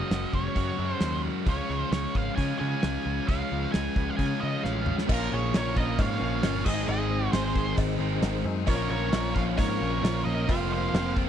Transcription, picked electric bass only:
0.10 0.24 F#1 medium
0.33 0.47 F#1 medium
0.56 0.70 F#2 medium
0.79 0.93 F#2 medium
1.01 1.29 D#2 medium
1.46 1.60 C#2 medium
1.69 1.83 C#2 medium
1.92 2.06 C#2 medium
2.15 2.29 G#1 medium
2.38 2.51 C#3 medium
2.61 2.74 C#3 medium
2.83 2.97 C#2 medium
3.06 3.19 C#2 medium
3.28 3.42 C#2 medium
3.52 3.65 C#2 medium
3.75 3.88 C#2 medium
3.96 4.10 C#2 medium
4.19 4.32 C#3 medium
4.43 4.56 C#3 medium
4.65 4.92 A1 medium
5.09 5.28 A#1 loud
5.33 5.51 A#1 medium
5.54 5.74 A#1 medium
5.76 5.96 A#1 medium
5.99 6.18 G#2 loud
6.21 6.41 A#1 medium
6.43 6.63 G1 medium
6.66 6.86 G#1 loud
6.88 7.27 G#1 medium
7.33 7.72 G#1 medium
7.78 7.98 G#1 loud
8.00 8.20 G#1 medium
8.22 8.42 G#1 medium
8.45 8.65 F#2 loud
8.67 8.88 A#1 loud
8.90 9.10 A#1 medium
9.12 9.32 A#1 loud
9.36 9.56 A#1 medium
9.58 9.78 G#2 loud
9.81 10.01 A#1 medium
10.03 10.23 A#1 loud
10.26 10.46 A#1 loud
10.49 10.88 F1 loud
10.94 11.28 F1 loud

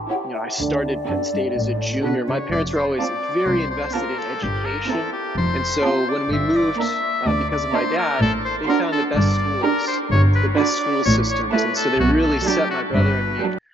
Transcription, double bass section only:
0.59 0.97 D2 soft
1.56 1.93 A1 soft
2.52 2.89 F1 soft
4.42 4.79 G1 medium
5.37 5.75 F1 medium
6.32 6.69 G1 medium
8.21 8.58 A1 medium
9.16 9.53 G1 medium
10.10 10.48 G1 medium
11.05 11.42 A1 medium
11.99 12.37 B1 medium
12.94 13.31 G1 medium

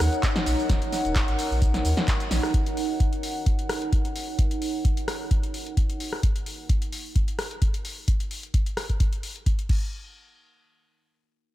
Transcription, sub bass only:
0.00 0.08 D#2 loud
0.46 0.55 A#1 loud
0.69 0.78 D#1 medium
1.05 1.20 D#1 loud
1.28 1.35 G#1 loud
1.51 1.79 A#1 medium
1.85 1.93 D#2 loud
2.31 2.39 A#1 loud

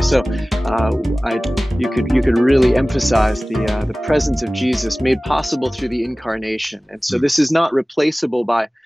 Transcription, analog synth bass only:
0.00 0.17 F1 loud
0.26 0.44 A1 loud
0.79 0.97 D2 loud
1.05 1.14 G1 loud
1.45 1.54 G1 loud
1.71 1.80 F2 medium
1.97 2.06 D2 loud
2.10 2.19 D3 loud
2.24 2.33 D2 medium
2.50 2.59 C2 medium
2.63 2.72 A#1 medium
2.76 2.85 A1 medium
2.90 2.98 A#1 loud
3.03 3.12 C2 medium
3.16 3.25 F1 loud
3.55 3.64 C2 medium
3.81 3.90 A#1 medium
4.08 4.22 A#1 loud
4.21 4.39 D#2 loud
4.47 4.65 G2 loud
4.99 5.18 D2 loud
5.26 5.35 G1 loud
5.65 5.74 G1 loud
5.92 6.01 A#1 medium
6.05 6.59 C2 loud
6.57 6.76 G2 loud
6.84 7.02 G2 medium
7.10 7.28 G1 loud

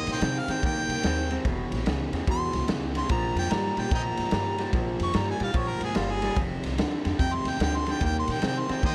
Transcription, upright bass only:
0.07 0.19 A#2 medium
0.22 0.43 C3 medium
0.48 0.60 D#3 medium
0.63 0.84 D#3 medium
0.89 1.01 C#3 medium
1.04 1.36 D#2 medium
1.45 1.66 E1 medium
1.71 1.83 A#1 medium
1.86 2.07 C#2 medium
2.12 2.24 E2 medium
2.28 2.48 E2 loud
2.53 2.65 C#2 medium
2.67 3.00 C#2 loud
3.10 3.30 A#1 medium
3.35 3.47 F2 medium
3.51 3.71 G2 loud
3.78 3.89 A#2 medium
3.91 4.12 A#2 loud
4.19 4.30 G#2 medium
4.32 4.64 G2 loud
4.73 4.94 A#1 medium
5.00 5.11 F2 medium
5.14 5.35 G2 medium
5.40 5.52 A#2 medium
5.54 5.75 A#2 loud
5.80 5.92 G#2 medium
5.96 6.28 G1 medium
6.36 6.57 F1 loud
6.65 6.76 C2 medium
6.78 6.99 D2 medium
7.05 7.17 F2 medium
7.19 7.40 F2 loud
7.45 7.56 D#2 medium
7.60 7.92 D2 loud
8.02 8.22 D#2 loud
8.28 8.39 A#2 medium
8.43 8.63 C3 medium
8.70 8.81 D#3 medium
8.83 8.95 D#3 loud

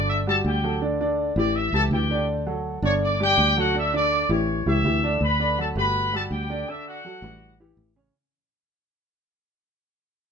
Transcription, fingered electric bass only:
0.00 0.41 G1 loud
0.45 1.31 D2 loud
1.36 1.70 A1 loud
1.73 1.90 C#2 medium
1.91 2.77 D2 loud
2.82 3.34 G1 loud
3.38 4.24 D2 loud
4.29 4.64 A1 loud
4.66 4.83 C#2 medium
4.84 5.17 D2 loud
5.21 5.72 D2 loud
5.76 6.27 G1 loud
6.31 6.63 D2 loud
7.22 7.74 A1 loud
7.77 8.10 A1 loud

